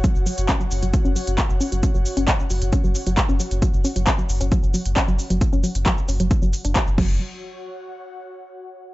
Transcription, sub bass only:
0.16 0.26 F#1 medium
0.38 0.49 F#1 medium
0.71 0.82 F#1 loud
0.83 0.93 F#1 medium
1.05 1.16 F#1 medium
1.27 1.38 F#1 medium
1.50 1.61 F#1 medium
1.72 1.83 F#1 medium
1.95 2.05 F#1 medium
2.17 2.28 F#1 medium
2.50 2.61 F#1 loud
2.62 2.72 F#1 medium
2.84 2.95 F#1 medium
3.07 3.17 F#1 medium
3.29 3.40 F#1 medium
3.51 3.62 F#1 medium
3.74 3.84 F#1 medium
3.96 4.07 F#1 medium
4.29 4.40 F#1 loud
4.41 4.52 F#1 medium
4.63 4.74 F#1 medium
4.86 4.96 F#1 medium
5.08 5.19 F#1 medium
5.30 5.41 F#1 medium
5.53 5.63 F#1 medium
5.75 5.86 F#1 medium
6.08 6.19 F#1 loud
6.20 6.31 F#1 medium
6.42 6.53 F#1 medium
6.65 6.75 F#1 medium
6.87 6.97 F#1 medium
6.98 7.19 F#1 loud

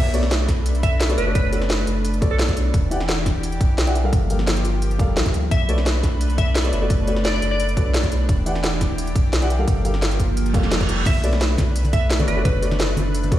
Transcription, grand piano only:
0.00 0.12 B3 medium
0.00 0.12 F#4 medium
0.00 0.12 A4 medium
0.00 0.12 C#5 medium
0.00 0.12 D5 medium
0.13 0.21 B3 medium
0.13 0.21 F#4 medium
0.13 0.21 A4 medium
0.13 0.21 C#5 medium
0.13 0.22 D5 loud
1.09 1.24 B3 medium
1.09 1.25 F#4 medium
1.09 1.25 A4 medium
1.09 1.25 C#5 medium
1.09 1.25 D5 medium
1.26 1.50 B3 medium
1.26 1.50 F#4 medium
1.26 1.50 A4 medium
1.26 1.51 C#5 medium
1.26 1.51 D5 medium
1.52 1.60 B3 medium
1.52 1.60 F#4 medium
1.52 1.60 A4 medium
1.52 1.60 C#5 medium
1.52 1.60 D5 medium
2.20 2.72 B3 medium
2.20 2.73 F#4 medium
2.20 2.73 A4 medium
2.20 2.73 C#5 medium
2.20 2.74 D5 medium
2.91 2.98 E3 medium
2.91 2.98 E4 medium
2.91 2.99 G4 medium
2.91 2.99 D5 medium
2.91 2.99 F#5 medium
3.86 4.02 E3 medium
3.86 4.02 E4 medium
3.86 4.02 G4 medium
3.86 4.02 D5 medium
3.86 4.03 F#5 medium
4.04 4.28 G3 medium
4.04 4.28 G4 medium
4.04 4.28 A4 medium
4.04 4.28 A#4 medium
4.04 4.28 F5 medium
4.29 4.37 G3 medium
4.29 4.37 G4 medium
4.29 4.37 A4 medium
4.29 4.38 A#4 medium
4.29 4.38 F5 medium
4.98 5.50 G3 medium
4.98 5.50 G4 medium
4.98 5.51 A4 medium
4.98 5.51 A#4 medium
4.98 5.51 F5 medium
5.68 5.76 B3 medium
5.68 5.76 F#4 medium
5.68 5.76 A4 medium
5.68 5.76 C#5 medium
5.68 5.76 D5 loud
6.64 6.79 B3 medium
6.64 6.79 F#4 medium
6.64 6.80 A4 medium
6.64 6.80 C#5 medium
6.64 6.80 D5 medium
6.81 7.05 B3 medium
6.81 7.05 F#4 medium
6.81 7.06 A4 medium
6.81 7.06 C#5 medium
6.81 7.06 D5 medium
7.07 7.14 B3 medium
7.07 7.15 F#4 medium
7.07 7.15 A4 medium
7.07 7.15 C#5 medium
7.07 7.15 D5 medium
7.76 8.27 B3 medium
7.76 8.28 F#4 medium
7.76 8.28 A4 medium
7.76 8.28 C#5 medium
7.76 8.28 D5 medium
8.46 8.53 E3 medium
8.46 8.53 E4 medium
8.46 8.54 G4 medium
8.46 8.54 D5 medium
8.46 8.54 F#5 medium
9.41 9.57 E3 medium
9.41 9.57 E4 medium
9.41 9.57 G4 medium
9.41 9.57 D5 medium
9.41 9.57 F#5 medium
9.59 9.83 G3 medium
9.59 9.83 G4 medium
9.59 9.83 A4 medium
9.59 9.83 A#4 medium
9.59 9.83 F5 medium
9.84 9.92 G3 medium
9.84 9.92 G4 medium
9.84 9.92 A4 medium
9.84 9.92 A#4 medium
9.84 9.93 F5 medium
10.53 11.05 G3 medium
10.53 11.05 G4 medium
10.53 11.05 A4 medium
10.53 11.06 A#4 medium
10.53 11.06 F5 medium
11.23 11.31 B3 medium
11.23 11.31 F#4 medium
11.23 11.31 A4 medium
11.23 11.31 C#5 medium
11.23 11.31 D5 loud
12.19 12.34 B3 medium
12.19 12.34 F#4 medium
12.19 12.35 A4 medium
12.19 12.35 C#5 medium
12.19 12.35 D5 medium
12.36 12.60 B3 medium
12.36 12.60 F#4 medium
12.36 12.60 A4 medium
12.36 12.61 C#5 medium
12.36 12.61 D5 medium
12.62 12.69 B3 medium
12.62 12.69 F#4 medium
12.62 12.70 A4 medium
12.62 12.70 C#5 medium
12.62 12.70 D5 medium
13.31 13.39 B3 medium
13.31 13.39 F#4 medium
13.31 13.39 A4 medium
13.31 13.39 C#5 medium
13.31 13.39 D5 medium

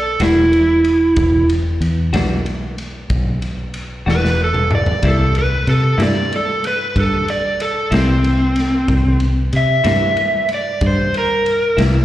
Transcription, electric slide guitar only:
0.00 0.22 A4 medium
0.23 1.47 E4 loud
4.10 4.40 B4 loud
4.44 4.73 A4 medium
4.75 5.04 D5 medium
5.08 5.37 A4 medium
5.39 5.68 B4 loud
5.69 6.00 A4 medium
6.02 6.32 D5 loud
6.36 6.65 A4 medium
6.67 6.97 B4 medium
7.00 7.29 A4 medium
7.30 7.60 D5 medium
7.62 7.92 A4 medium
7.95 9.19 C4 loud
9.57 10.49 E5 loud
10.54 10.83 D5 medium
10.87 11.16 C5 loud
11.18 11.79 A#4 loud

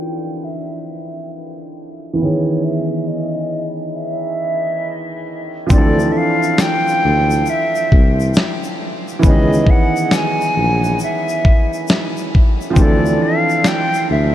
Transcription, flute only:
0.00 0.46 G5 loud
0.44 1.31 E5 medium
2.20 2.66 C#5 medium
2.64 3.09 E5 loud
3.07 3.98 D#5 loud
3.96 5.27 E5 loud
5.73 6.14 D5 medium
6.12 6.19 E5 medium
6.17 6.62 F5 loud
6.61 7.51 G5 loud
7.50 8.37 E5 medium
9.26 9.72 D#5 loud
9.70 10.16 F#5 loud
10.15 11.02 G#5 loud
11.03 11.86 E5 loud
12.79 13.24 D5 medium
13.23 13.69 F5 loud
13.67 14.10 G5 loud
14.11 14.34 E5 medium

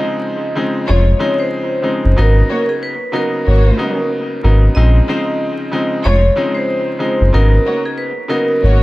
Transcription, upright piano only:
0.00 0.52 C#3 loud
0.00 0.52 F3 medium
0.00 0.52 G#3 medium
0.00 0.52 C4 medium
0.00 0.53 D#4 loud
0.55 1.02 C#3 loud
0.55 1.02 F3 medium
0.55 1.03 G#3 medium
0.55 1.03 C4 medium
0.55 1.03 D#4 loud
1.19 1.80 C#3 medium
1.19 1.80 F3 medium
1.19 1.81 G#3 medium
1.19 1.81 C4 medium
1.19 1.81 D#4 loud
1.83 2.14 C#3 medium
1.83 2.14 F3 medium
1.83 2.14 G#3 medium
1.83 2.14 C4 medium
1.83 2.15 D#4 medium
2.17 2.93 C#3 loud
2.17 2.93 F#3 medium
2.17 2.93 A#3 medium
2.17 2.93 B3 medium
2.17 2.93 D#4 loud
3.12 3.73 C#3 medium
3.12 3.74 F#3 medium
3.12 3.74 A#3 medium
3.12 3.74 B3 medium
3.12 3.74 D#4 loud
3.78 4.38 C#3 loud
3.78 4.39 F#3 medium
3.78 4.39 A#3 medium
3.78 4.39 B3 medium
3.78 4.39 D#4 loud
4.43 4.73 C#3 medium
4.43 4.73 F#3 medium
4.43 4.74 A#3 medium
4.43 4.74 B3 medium
4.43 4.74 D#4 medium
4.76 5.06 C#3 medium
4.76 5.06 F3 medium
4.76 5.06 G#3 medium
4.76 5.06 C4 medium
4.76 5.06 D#4 loud
5.08 5.68 C#3 loud
5.08 5.68 F3 medium
5.08 5.68 G#3 medium
5.08 5.69 C4 medium
5.08 5.69 D#4 loud
5.72 6.18 C#3 loud
5.72 6.19 F3 medium
5.72 6.19 G#3 medium
5.72 6.19 C4 medium
5.72 6.19 D#4 loud
6.36 6.96 C#3 loud
6.36 6.97 F3 medium
6.36 6.97 G#3 loud
6.36 6.97 C4 medium
6.36 6.97 D#4 loud
6.99 7.30 C#3 medium
6.99 7.30 F3 medium
6.99 7.31 G#3 medium
6.99 7.31 C4 medium
6.99 7.31 D#4 medium
7.33 8.09 C#3 loud
7.33 8.09 F#3 medium
7.33 8.09 A#3 medium
7.33 8.09 B3 medium
7.33 8.10 D#4 loud
8.28 8.82 C#3 medium
8.28 8.82 F#3 medium
8.28 8.82 A#3 medium
8.28 8.82 B3 medium
8.28 8.82 D#4 loud

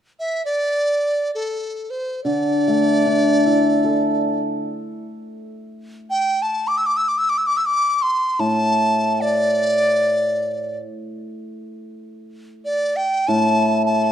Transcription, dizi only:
0.19 0.45 E5 medium
0.45 1.31 D5 medium
1.35 1.92 A4 medium
1.90 2.23 C5 medium
2.24 4.40 D5 medium
6.10 6.44 G5 medium
6.42 6.69 A5 medium
6.67 6.79 D6 medium
6.77 6.87 E6 medium
6.86 6.98 D6 medium
6.97 7.10 E6 medium
7.08 7.19 D6 medium
7.18 7.31 E6 medium
7.29 7.39 D6 medium
7.38 7.48 E6 medium
7.47 7.58 D6 medium
7.57 7.67 E6 medium
7.66 8.04 D6 medium
8.02 8.41 C6 medium
8.40 9.22 A5 medium
9.21 10.78 D5 medium
12.65 12.98 D5 medium
12.96 13.29 G5 medium
13.28 13.85 A5 medium
13.86 14.11 A5 medium

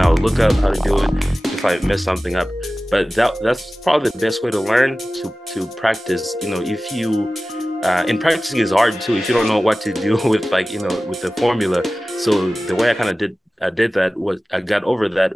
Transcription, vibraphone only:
0.04 0.12 D#4 medium
0.41 0.47 D#4 medium
0.51 0.59 D#4 medium
0.98 1.16 D#4 medium
1.82 1.92 D#4 medium
2.29 2.36 A#4 medium
2.40 2.48 A#4 medium
2.63 2.72 G#4 medium
2.77 2.83 G#4 medium
3.24 3.40 C5 medium
4.19 4.35 A#4 medium
4.52 5.19 F4 medium
6.08 6.14 A#4 medium
6.18 6.26 A#4 medium
6.41 6.50 G#4 medium
6.55 6.61 G#4 medium
7.12 7.30 D#4 medium
7.49 7.56 D#4 medium
7.59 7.68 D#4 medium
7.96 8.03 D#4 medium
8.07 8.15 D#4 medium
8.54 8.72 D#4 medium
9.38 9.48 D#4 medium
9.85 9.92 A#4 medium
9.96 10.04 A#4 medium
10.19 10.28 G#4 medium
10.33 10.39 G#4 medium
10.80 10.96 C5 loud
11.74 11.90 A#4 medium
12.08 12.75 F4 medium

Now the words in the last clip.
I'll look up how to do it if I mess something up. But that that's probably the best way to learn to to practice. You know, if you uh, and practicing is hard too if you don't know what to do with like you know with the formula. So the way I kind of did I did that was I got over that